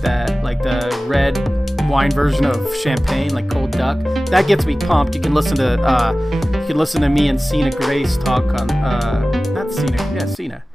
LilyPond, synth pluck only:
\new Staff \with { instrumentName = "Synth pluck" } { \clef bass \time 4/4 \key f \lydian \tempo 4 = 139 f8 g4 c'4 f8 g4 | d8 g4 b4 d8 g4 | d8 f4 c'4 d8 f4 | e8 g4 c'4 e8 g4 |
f8 g4 c'4 f8 g4 | d8 g4 b4 d8 g4 | }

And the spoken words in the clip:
that, like the red wine version of champagne, like Cold Duck. That gets me pumped. You can listen to, uh, you can listen to me and Cena Grace talk on, uh, not Cena, yeah, Cena.